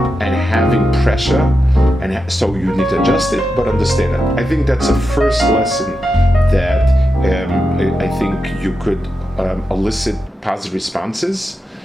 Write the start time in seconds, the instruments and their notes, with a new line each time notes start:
0.05 upright bass F2
0.24 grand piano C4
0.35 grand piano D#4
0.54 grand piano D#3 G#3 C4 F4 G4
0.65 upright bass C2
1.14 upright bass A#1
1.25 upright bass C2, grand piano D#3 F#3 A#3 C4
1.75 grand piano D#3 F#3 A3 C4
1.86 upright bass F2
2.47 upright bass A#1
2.67 grand piano A#4
2.79 grand piano C#5
2.97 grand piano F3 G3 A#3 C#4
3.08 upright bass G1, grand piano C#5
3.38 grand piano C5
3.57 upright bass F#1
3.69 upright bass F1, grand piano A#4
3.90 grand piano C5
4.18 grand piano G3 A#3 C4 E4
4.30 upright bass C2
4.79 upright bass B1, grand piano G#3 C4 C#4 F4
4.89 upright bass A#1
5.09 grand piano C#5
5.20 grand piano D#5
5.40 grand piano G3 A#3 C#4 F4 F5
5.52 upright bass G1
5.71 grand piano C#5
6.03 grand piano F5
6.14 upright bass F1
6.34 grand piano D#5
6.58 upright bass C2
6.68 upright bass C#2, grand piano E5
6.80 upright bass C2
7.14 grand piano A#3 C4 E4 G4
7.36 muted upright bass stroke
7.44 grand piano F2 D#3
7.49 upright bass F1, grand piano G#3 F5
7.56 grand piano G4
7.86 grand piano A#4
7.94 grand piano D#5
8.02 grand piano G5
8.11 grand piano A#5
8.21 grand piano D#6
8.32 grand piano G6
8.43 grand piano A#6